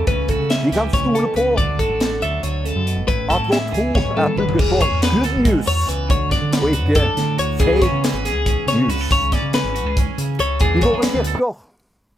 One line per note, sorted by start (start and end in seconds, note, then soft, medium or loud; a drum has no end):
0.00 0.71 E3 medium
0.00 2.89 A3 medium
0.07 0.37 C#2 medium
0.07 0.73 C#3 medium
0.07 0.52 C#4 medium
0.07 0.29 B4 medium
0.07 kick medium
0.07 closed hi-hat medium
0.28 0.73 F#4 medium
0.28 0.50 A4 medium
0.28 kick medium
0.28 closed hi-hat medium
0.39 0.69 C#3 medium
0.50 1.60 C#4 medium
0.50 0.93 E5 medium
0.50 snare loud
0.50 closed hi-hat medium
0.71 0.91 C#2 medium
0.71 1.58 E3 medium
0.71 1.56 G4 medium
0.71 snare soft
0.71 closed hi-hat medium
0.93 1.03 C#2 medium
0.93 1.15 A2 medium
0.93 1.15 C#5 medium
0.93 kick loud
0.93 snare soft
0.93 closed hi-hat medium
1.03 1.23 C#3 medium
1.14 1.36 B2 medium
1.14 1.36 A4 medium
1.14 closed hi-hat medium
1.35 1.55 C#2 medium
1.35 1.58 C#3 medium
1.35 1.58 B4 medium
1.35 closed hi-hat medium
1.57 1.78 D2 medium
1.57 2.42 D3 medium
1.57 2.01 D4 medium
1.57 1.79 D5 medium
1.57 kick medium
1.57 closed hi-hat medium
1.79 2.22 F#4 medium
1.79 2.22 A4 medium
1.79 kick medium
1.79 closed hi-hat medium
1.89 2.19 A1 medium
2.00 3.07 D4 medium
2.00 snare loud
2.00 closed hi-hat medium
2.22 2.42 D2 medium
2.22 3.06 F#3 medium
2.22 3.06 A4 medium
2.22 2.43 E5 medium
2.22 closed hi-hat medium
2.43 2.73 D2 medium
2.43 2.64 D3 medium
2.43 2.66 C#5 medium
2.43 closed hi-hat medium
2.65 2.86 C#3 medium
2.65 3.07 A4 medium
2.65 closed hi-hat medium
2.75 2.98 F#2 medium
2.86 3.08 B2 medium
2.86 closed hi-hat soft
2.96 3.07 A1 medium
3.07 3.38 A1 medium
3.07 4.56 A2 medium
3.07 3.50 E4 medium
3.07 3.30 B4 medium
3.07 kick loud
3.07 closed hi-hat medium
3.29 3.72 F#4 medium
3.29 3.52 A4 medium
3.29 kick medium
3.29 closed hi-hat medium
3.40 3.70 A2 medium
3.51 4.56 E4 medium
3.51 3.95 E5 medium
3.51 snare loud
3.51 closed hi-hat medium
3.71 3.93 C#2 medium
3.71 4.57 E3 medium
3.71 4.56 G#4 medium
3.71 closed hi-hat medium
3.93 4.04 C#2 medium
3.93 4.15 B2 medium
3.93 4.16 C#5 medium
3.93 kick medium
3.93 snare soft
4.05 4.25 A2 medium
4.16 4.36 C#3 medium
4.16 4.38 A4 medium
4.16 high tom medium
4.27 mid tom medium
4.36 4.57 A1 medium
4.36 4.59 D3 medium
4.36 4.59 B4 medium
4.36 mid tom medium
4.49 floor tom medium
4.58 4.79 E1 medium
4.58 5.45 E3 medium
4.58 4.81 G#4 medium
4.58 kick loud
4.58 crash loud
4.81 5.24 G#4 medium
4.81 5.03 C#5 medium
4.81 kick medium
4.81 closed hi-hat medium
4.91 5.11 E2 medium
5.01 6.07 B3 medium
5.01 5.24 B4 medium
5.01 snare loud
5.01 closed hi-hat loud
5.13 5.36 D2 medium
5.24 6.07 A4 medium
5.24 snare soft
5.24 closed hi-hat medium
5.35 5.54 G#1 medium
5.45 5.65 G#3 medium
5.45 kick loud
5.45 closed hi-hat medium
5.66 5.87 E2 medium
5.66 5.86 F#3 medium
5.66 5.89 C#5 medium
5.66 closed hi-hat medium
5.87 6.08 C#2 medium
5.87 6.09 E3 medium
5.87 6.10 B4 medium
5.87 closed hi-hat medium
6.09 6.30 D2 medium
6.09 7.57 D3 medium
6.09 6.32 C#5 medium
6.09 kick loud
6.09 closed hi-hat medium
6.30 6.94 D4 medium
6.30 6.53 D5 medium
6.30 kick medium
6.30 snare soft
6.30 closed hi-hat medium
6.41 6.62 D3 medium
6.51 7.57 F#3 medium
6.51 6.95 B4 medium
6.51 snare loud
6.51 closed hi-hat medium
6.63 6.85 C#2 medium
6.73 7.37 F#4 medium
6.73 closed hi-hat medium
6.85 7.05 F#2 medium
6.95 7.57 D4 medium
6.95 7.39 A4 medium
6.95 kick loud
6.95 closed hi-hat medium
7.17 7.57 A2 medium
7.17 7.37 D3 medium
7.17 snare soft
7.17 closed hi-hat medium
7.38 7.58 D2 medium
7.38 7.60 F#4 medium
7.38 7.60 C#5 medium
7.38 closed hi-hat medium
7.59 7.80 C#2 medium
7.59 8.03 C#3 medium
7.59 8.04 E3 medium
7.59 9.15 B3 medium
7.59 7.83 C#4 medium
7.59 7.81 G#4 medium
7.59 8.25 G#4 medium
7.59 kick loud
7.59 closed hi-hat medium
7.82 8.46 C#4 medium
7.82 8.04 C#5 medium
7.82 kick medium
7.82 snare soft
7.82 closed hi-hat medium
7.92 8.12 C#3 medium
8.04 9.54 E3 medium
8.04 8.25 B4 medium
8.04 snare loud
8.04 closed hi-hat loud
8.13 8.34 G#1 medium
8.25 8.68 G#4 medium
8.25 8.89 G#4 medium
8.25 snare soft
8.25 closed hi-hat medium
8.34 8.55 C#2 medium
8.46 9.32 C#4 medium
8.46 kick loud
8.46 closed hi-hat medium
8.67 8.87 C#3 medium
8.67 9.08 C#3 medium
8.67 8.90 C#5 medium
8.67 snare soft
8.67 closed hi-hat medium
8.88 9.08 C#2 medium
8.88 9.01 F#4 medium
8.88 9.11 B4 medium
8.88 closed hi-hat medium
9.01 9.11 A4 medium
9.11 9.31 C#2 medium
9.11 9.54 C#3 medium
9.11 9.33 C#5 medium
9.11 kick loud
9.11 closed hi-hat medium
9.32 9.97 C#4 medium
9.32 9.54 D5 medium
9.32 kick medium
9.32 snare soft
9.32 closed hi-hat medium
9.42 9.62 C#3 medium
9.53 10.59 E3 medium
9.53 9.97 B4 medium
9.53 snare loud
9.53 closed hi-hat medium
9.64 9.85 G#1 medium
9.75 9.86 F#4 medium
9.75 closed hi-hat medium
9.85 10.05 C#2 medium
9.85 10.39 G#4 medium
9.97 10.62 C#4 medium
9.97 kick loud
9.97 closed hi-hat medium
10.18 10.38 C#3 medium
10.18 10.59 C#3 medium
10.18 closed hi-hat medium
10.39 10.59 C#2 medium
10.39 10.58 A4 medium
10.39 10.61 C#5 medium
10.39 closed hi-hat medium
10.60 10.81 E2 medium
10.60 11.41 E3 medium
10.60 11.03 B3 medium
10.60 11.41 D4 medium
10.60 10.82 G#4 medium
10.60 10.81 G#4 medium
10.60 kick loud
10.60 closed hi-hat medium
10.81 10.94 F#4 medium
10.81 11.04 C#5 medium
10.81 kick medium
10.81 closed hi-hat medium
10.93 11.13 E3 medium
10.93 11.26 G#4 medium
11.02 11.41 B3 medium
11.02 11.26 B4 medium
11.02 snare loud
11.02 closed hi-hat medium
11.14 11.35 D2 medium
11.24 11.41 A4 medium
11.24 closed hi-hat medium
11.35 11.41 G#2 medium